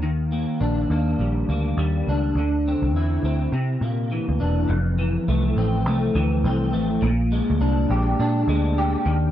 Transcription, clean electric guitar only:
X:1
M:4/4
L:1/8
Q:"Swing 16ths" 1/4=103
K:F
V:1 name="Clean electric guitar"
_E, B, D B, G, B, G, D | D, C E C C, B, E, D | F,, E, A, C A, E, C A, | B,, _A, D G D A, G _E, |]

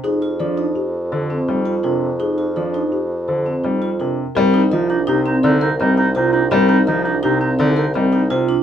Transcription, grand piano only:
X:1
M:6/4
L:1/8
Q:1/4=167
K:Fdor
V:1 name="Grand piano" clef=bass
z2 F, z3 D, z G, z C, z | z2 F, z3 D, z G, z C, z | [K:Cm] G, z F, z C, z D, z G, z C, z | G, z F, z C, z D, z G, z C, z |]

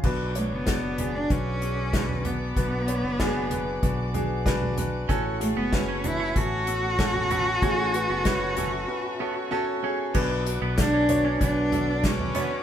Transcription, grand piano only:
X:1
M:4/4
L:1/8
Q:1/4=95
K:Bdor
V:1 name="Grand piano"
[DFB] [DFc] [DFd] [DFG] [DFB] [DFG] [DFB] [DFB] | [DFB] [DFc] [DFG] [DFB] [DFB] [DFG] [DFB] [DFB] | [CFA] [CFG] [CFB] [CFB] [CFA] [CFA] [CFA] [CFA] | [CFG] [CFB] [CFB] [CFA] [CFB] [CFA] [CFA] [CFG] |
[DFB] [DFB] [DFd] [DFc] [DFB] [DFA] [DFB] [DFc] |]
V:2 name="Grand piano" clef=bass
B,,3 z4 z | B,,3 z4 z | A,,3 z4 z | A,,3 z4 z |
B,,3 z4 z |]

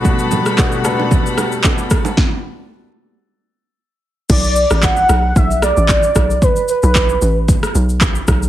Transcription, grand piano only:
X:1
M:4/4
L:1/8
Q:"Swing 16ths" 1/4=113
K:D
V:1 name="Grand piano"
[B,,A,B,DF] z [B,,A,B,DF] [B,,A,B,DA]3 z2 | z8 | z8 | z8 |]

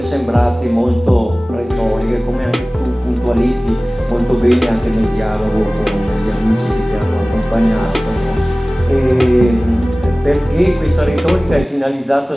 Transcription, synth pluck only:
X:1
M:4/4
L:1/8
Q:1/4=144
K:Em
V:1 name="Synth pluck" clef=bass
[E,,G,B,]2 E,,2 E,, G, E,, B, | z8 | z8 | z8 |
z8 | E,,2 E,,2 E,, G, E,, B, | E,,2 E,,2 E,, G, E,, B, |]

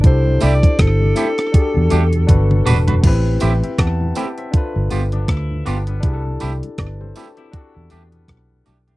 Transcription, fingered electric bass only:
X:1
M:4/4
L:1/16
Q:"Swing 16ths" 1/4=80
K:Ador
V:1 name="Fingered electric bass" clef=bass
C,,2 C,, z G,,,2 z3 E,, E,,2 G,,,2 E,,,2 | A,,,2 A,,, z E,,2 z3 G,,, G,,,2 D,,2 G,,,2 | C,,2 C,, z G,,,2 z3 E,, E,,2 B,,,2 B,,,2 |]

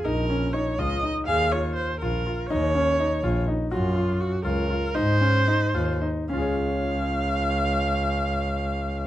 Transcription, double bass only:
X:1
M:5/8
L:1/8
Q:1/4=121
K:Db
V:1 name="Double bass" clef=bass
B,,,3 D,, z | E,,3 B,,, z | E,,3 B,,, z | G,,3 D,, z |
A,,3 E,, z | D,,4- D,,- | D,,4- D,, |]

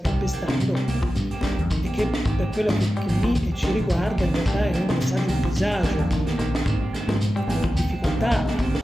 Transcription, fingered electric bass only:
X:1
M:4/4
L:1/16
Q:"Swing 16ths" 1/4=109
K:Cm
V:1 name="Fingered electric bass" clef=bass
C,,2 z C,3 C,, z G,, z2 F,,2 z B,,, z | A,,,2 z A,,3 A,,, z E,, z2 C,,2 z G,,, z | C,,2 z C,3 C,, z G,, z2 F,,2 z B,,, z | A,,,2 z A,,3 A,,, z E,, z2 C,,2 z G,,, z |]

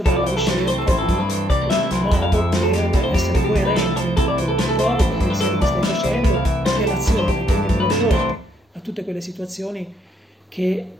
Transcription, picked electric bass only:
X:1
M:5/4
L:1/8
Q:1/4=145
K:C
V:1 name="Picked electric bass" clef=bass
C,,4 A,,, G,,2 C,, z C,, | F,, F,,3 C,, F,, C,, C,,3 | C,,4 A,,, G,,2 C,, z C,, | C,, C,,3 G,, C,, G,, G,,2 C,, |
z8 z2 |]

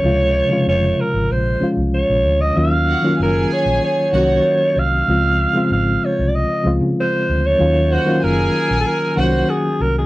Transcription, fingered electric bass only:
X:1
M:4/4
L:1/16
Q:1/4=95
K:Db
V:1 name="Fingered electric bass" clef=bass
D,,3 z F,,,2 z A,,, B,,,2 z C,,2 B,,, =D,,2 | E,,3 z G,,,2 z B,,, z2 C,,2 z2 C,,2 | D,,3 z A,,,2 z C,,2 z D,, D, z2 =D,,2 | E,,3 z G,,,2 z B,,, z2 C,,2 z2 C,,2 |]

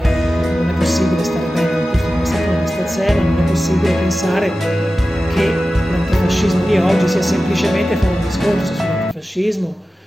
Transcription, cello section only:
X:1
M:4/4
L:1/16
Q:1/4=79
K:E
V:1 name="Cello section" clef=bass
E,,3 E,,3 D,,4 E,,4 D,,2 | E,,3 E,,3 G,,4 E,,4 E,,2 | F,,3 F,,3 E,,4 F,,4 A,,2 |]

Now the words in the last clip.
eh, non è possibile stare bene in un posto come Sant'Anna di Stazzema, non è possibile pensare che l'antifascismo di oggi sia semplicemente fare un discorso sull'antifascismo